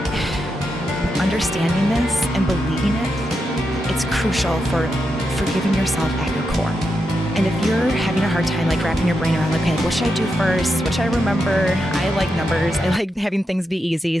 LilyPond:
<<
  \new Staff \with { instrumentName = "Clean electric guitar" } { \time 4/4 \key c \dorian \tempo 4 = 111 <f bes d' g'>4 f8 d'8 bes8 g'8 bes8 d'8 | ees4 ees8 c'8 bes8 g'8 bes8 c'8 | ees4 ees8 c'8 bes8 g'8 bes8 c'8 | e4 e8 c'8 a8 g'8 a8 c'8 |
e4 e8 c'8 a8 g'8 a8 c'8 | ees4 ees8 d'8 a8 g'8 a8 d'8 | }
  \new Staff \with { instrumentName = "Overdriven electric guitar" } { \time 4/4 \key c \dorian <g, bes d' g'>8 d8 f8 bes8 d'8 g'8 d'8 bes8 | c8 ees8 ees8 bes8 c'8 g'8 c'8 bes8 | c8 ees8 ees8 bes8 c'8 g'8 c'8 bes8 | a,8 e8 e8 g8 c'8 g'8 c'8 g8 |
a,8 e8 e8 g8 c'8 g'8 c'8 g8 | f,8 c8 ees8 a8 d'8 f'8 d'8 a8 | }
  \new Staff \with { instrumentName = "Overdriven electric guitar" } { \clef bass \time 4/4 \key c \dorian <g, d f bes>8 d8 bes8 f8 bes8 f8 d8 bes8 | c8 c8 bes8 g8 bes8 g8 c8 bes8 | c8 c8 bes8 g8 bes8 g8 c8 bes8 | a,8 e8 c'8 g8 c'8 g8 e8 c'8 |
a,8 e8 c'8 g8 c'8 g8 e8 c'8 | f,8 ees8 d'8 a8 d'8 a8 ees8 d'8 | }
  \new Staff \with { instrumentName = "Picked electric bass" } { \clef bass \time 4/4 \key c \dorian g,,8 g,,8 g,,8 g,,8 d,8 g,,8 g,,8 d,8 | c,8 c,8 c,8 c,8 g,8 c,8 c,8 c,8 | c,8 c,8 c,8 c,8 g,,8 c,8 c,8 g,8 | a,,8 a,,8 a,,8 a,,8 e,8 a,,8 a,,8 a,,8 |
a,,8 a,,8 a,,8 a,,8 e,,8 a,,8 a,,8 e,8 | f,,8 f,,8 f,,8 f,,8 c,8 f,,8 f,,8 f,,8 | }
  \new DrumStaff \with { instrumentName = "Drums" } \drummode { \time 4/4 <bd cymr>8 <bd cymr>8 cymr8 cymr8 <cymr sn>8 <bd cymr>8 cymr8 <bd cymr>8 | <bd cymr>8 <bd cymr>8 cymr8 cymr8 <cymr sn>8 <bd cymr>16 sn16 cymr8 <bd cymr>8 | <bd cymr>8 <bd cymr>8 cymr8 cymr8 <cymr sn>8 <bd cymr>16 sn16 cymr8 <bd cymr>8 | <bd cymr>8 <bd cymr>8 cymr8 cymr8 <cymr sn>8 <bd cymr>16 sn16 cymr8 <bd cymr>8 |
<bd cymr>8 <bd cymr>8 cymr8 cymr8 <cymr sn>8 <bd cymr>16 sn16 cymr8 <bd cymr>8 | <bd cymr>8 <bd cymr>8 cymr8 cymr8 <cymr sn>8 <bd cymr>16 sn16 cymr8 <bd cymr>8 | }
>>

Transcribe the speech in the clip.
But understanding this and believing it, it's crucial for like forgiving yourself at your core. And if you're having a hard time, like wrapping your brain around, like, okay, like, what should I do first? What should I remember? I like numbers. I like having things be easy.